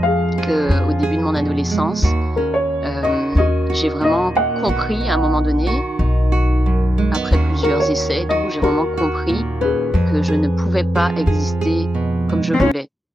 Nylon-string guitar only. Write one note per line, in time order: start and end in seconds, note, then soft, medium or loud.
0.00 1.99 F2 medium
0.00 0.37 F3 soft
0.00 1.70 G#3 soft
0.00 0.37 G#4 soft
0.38 1.99 F3 soft
0.38 0.70 G#4 medium
0.71 1.02 G#4 medium
1.03 1.99 G#4 medium
1.36 1.99 B2 soft
1.71 2.04 G#3 soft
2.04 4.68 D#2 medium
2.04 3.04 F#4 medium
2.37 3.36 C#4 soft
3.04 5.65 D#3 soft
3.04 3.69 F#4 medium
3.37 4.65 C#4 soft
3.70 4.69 F#4 medium
4.01 4.67 A#2 soft
4.35 4.64 A#3 soft
4.68 5.67 B2 medium
4.68 5.67 F#4 medium
5.01 5.99 D#4 soft
5.66 7.31 D#3 medium
5.66 6.31 F#4 medium
5.99 7.27 D#4 soft
6.32 7.27 F#4 medium
6.66 7.27 F#2 medium
6.98 7.14 G#3 medium
7.14 7.31 B3 soft
7.32 9.93 D#2 medium
7.32 8.29 D#3 medium
7.32 9.60 C#4 medium
7.32 7.63 F#4 medium
7.64 8.29 F#4 medium
8.30 9.94 D#3 soft
8.30 8.62 F#4 medium
8.64 8.96 F#4 medium
8.97 9.91 F#4 medium
9.29 9.94 A#2 soft
9.61 9.90 C#4 soft
9.94 12.56 F2 medium
9.94 10.27 G#4 medium
10.28 10.94 G#4 soft
10.95 12.57 F3 soft
10.95 11.26 G#4 soft
11.27 11.60 G#4 soft
11.61 12.57 G#4 medium
11.95 12.57 B2 soft
12.29 12.71 G#3 soft
12.61 12.71 C#3 medium
12.61 12.71 C#4 soft